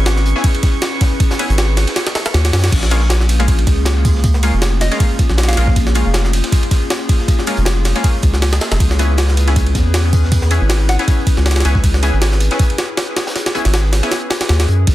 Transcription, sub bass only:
Already playing: G#1
1.49 G#1
2.34 D#2
2.53 F#2
2.72 A#1
3.67 C#2
4.53 F1
5.29 A#1
5.57 A#1
6.06 F1
7.57 F1
8.23 C#2
8.71 F1
8.80 C#2
9.75 E2
10.61 G#1
11.37 C#2
11.65 C#2
12.13 G#1
13.65 G#1
14.49 D#2
14.68 F#2
14.87 A#1

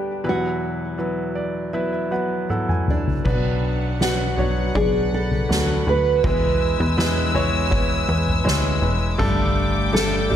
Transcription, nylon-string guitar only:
Already playing: G4
0.29 F#4
2.90 D4
4.02 F#4
4.76 G#4
5.14 A4
5.89 B4
9.94 A4

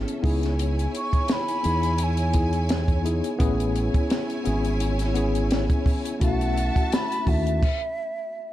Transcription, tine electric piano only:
Already playing: B3 C#4 E4 G#4
0.22 B3 D#4 E4 G#4
1.63 B3 D#4 E4 G#4
2.33 B3 D#4 E4 G#4
3.03 B3 D#4 E4 G#4
3.38 B3 C#4 E4 G#4
4.44 B3 C#4 E4 G#4
5.14 B3 C#4 E4 G#4
6.20 A3 C#4 E4 F#4
7.25 A3 C#4 E4 F#4

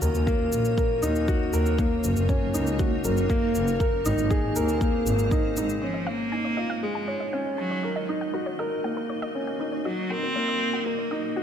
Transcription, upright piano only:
Already playing: F#4
0.02 A#4
0.27 A#3
0.77 A#4
1.02 D#4
1.28 F#4
1.53 A#4
1.79 A#3
2.29 C#4
2.54 D#4
2.79 F#4
3.05 A#4
3.30 A#3
3.80 A#4
4.06 D#4
4.30 G#4
4.56 A#4
4.81 A#3
5.32 D#4
5.57 D#4
5.82 C#4
6.32 D#4
6.58 F4
6.83 G#4
7.08 C#5
7.33 C#4
7.84 A#4
8.09 D#4
8.34 F#4
8.59 A#4
8.84 A#3
9.35 C#4
9.60 D#4
9.86 F#4
10.11 A#4
10.36 A#3
10.86 A#4
11.12 D#4
11.37 F#4

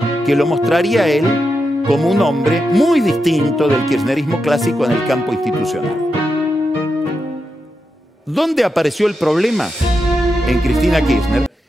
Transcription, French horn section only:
0.00 F4
0.94 D#4
1.25 C#4
1.86 A#3
2.48 F4
3.38 D#4
3.71 C#4
4.31 A#3
4.92 F#4
5.84 F4
6.15 D#4
7.06 C4

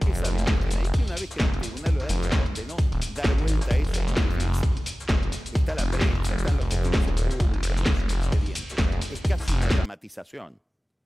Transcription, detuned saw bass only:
0.01 F1
0.48 F1
1.40 F1
2.09 F1
2.92 D#1
3.25 G#1
3.71 F1
4.17 F1
5.09 F1
5.78 F1
6.15 F1
6.38 F1
6.71 F1
6.94 D#1
7.40 F1
8.78 F1
9.48 F1

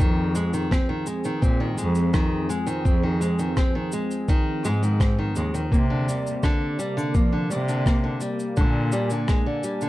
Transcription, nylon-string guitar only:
0.00 D#3
0.35 G#3
0.53 D#3
0.71 C4
0.89 D#3
1.07 G#3
1.25 D#3
1.42 C4
1.60 D#3
1.78 G#3
2.14 D#3
2.49 G#3
2.67 D#3
2.85 C4
3.03 D#3
3.21 G#3
3.39 D#3
3.57 C4
3.75 D#3
3.93 G#3
4.29 D#3
4.65 G#3
4.83 D#3
5.00 C4
5.19 D#3
5.36 G#3
5.54 D#3
5.72 A#3
5.90 D3
6.08 G3
6.43 D3
6.79 G3
6.97 D3
7.14 A#3
7.32 D3
7.50 G3
7.68 D3
7.86 A#3
8.04 D3
8.21 G3
8.57 D3
8.93 G3
9.11 D3
9.29 G#3
9.46 D3
9.64 G3
9.82 D3

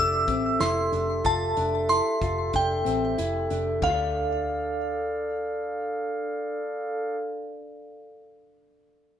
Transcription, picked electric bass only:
Already playing: F1
0.28 A1
0.61 F1
0.93 F1
1.25 F1
1.58 F1
2.22 F1
2.54 F1
2.86 A1
3.19 F1
3.51 F1
3.82 D2

